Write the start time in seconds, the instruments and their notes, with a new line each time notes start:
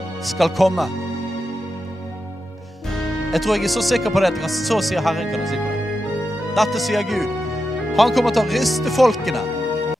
Already playing: felt piano F#2 C#3 C#4 F#4 A#4 C#5 F#5, harp F#2 C#3 C#4 F#4 G#4 F#5 G#5 C#6, double bass section F#2, cello section F#3, viola section D#4 C#5, french horn section A#4, violin section A#4 F#5
0.11 harp C#5
0.16 felt piano C#5
0.40 felt piano A#4
0.46 harp F#4
0.63 felt piano F#2, harp F#2, cello section A#3, viola section C#4 A#4, french horn section F#4, violin section C#5 A#5
0.83 harp C#3
0.88 felt piano C#3
1.02 harp C#4
1.13 felt piano C#4
1.20 harp F#4
1.38 felt piano F#4
1.57 harp C#5
1.63 felt piano A#4
1.75 harp F#5
1.87 felt piano C#5
2.11 harp F#5, felt piano F#5
2.29 harp C#5
2.36 felt piano C#5
2.61 felt piano A#4
2.66 harp F#4
2.81 double bass section G#1, harp G#2, timpani G#2, cello section G#2, felt piano G#2, viola section B3 D#4, french horn section D#4, oboe D#4, violin section D#5, concert bass drum, crash
3.19 harp D#3, felt piano D#3, viola section C#4
3.55 viola section A#3, felt piano D#4 A#4, harp D#4, french horn section F4, oboe F4, flute C#5, violin section F5
3.91 viola section G#3, felt piano B3, harp B3
4.25 viola section B3, oboe D#4, felt piano D#4 B4, french horn section D#4, flute B4, harp D#5, violin section D#5
4.62 felt piano D#3, viola section A#3, harp G#4, flute C#5
4.98 harp G#2, felt piano G#2, viola section G#3 B3, french horn section G#4, oboe G#4, flute D#5, violin section G#5
5.33 harp D#3, felt piano B3, viola section C#4, flute F5
5.70 viola section B3, harp D#4, felt piano D#4 A#4, flute D#5
6.04 felt piano D#3, viola section A#3, french horn section A#4, oboe A#4, flute C#5, violin section A#5
6.38 viola section G#3, felt piano D#4 B4, french horn section B4, oboe B4, harp D#5, flute D#5, violin section B5
6.43 viola section B3
6.76 felt piano B3, viola section B3, flute F5
7.09 felt piano D#2, double bass section D#2, harp D#3, cello section D#3, viola section A#3 C#4, french horn section F#4, oboe F#4, violin section F#5, flute F#5
7.44 felt piano A#2, harp C#4, viola section C#4, flute D#5
7.79 viola section B3 D#4, harp D#4, felt piano D#4 A#4, oboe G#4, french horn section G#4, flute F5, violin section G#5
8.15 viola section A#3, felt piano C#4, harp C#5
8.49 viola section A#3 D#4, felt piano D#4 A#4, oboe F#4, french horn section F#4, flute D#5, harp D#5, violin section F#5
8.85 felt piano A#2, harp F#4, viola section B4, flute G#5
9.19 felt piano D#2, harp D#3, viola section C#4 F#4, oboe A#4, french horn section A#4, flute F#5, violin section A#5
9.53 harp F#3, felt piano C#4, viola section F#4, flute D#5
9.87 harp D#4, felt piano D#4 A#4, flute F#5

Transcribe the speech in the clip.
skal komme. Jeg tror jeg er så sikker på det at jeg kan, så sier Herren kan jeg si på det. Dette sier Gud. Han kommer til å ryste folkene.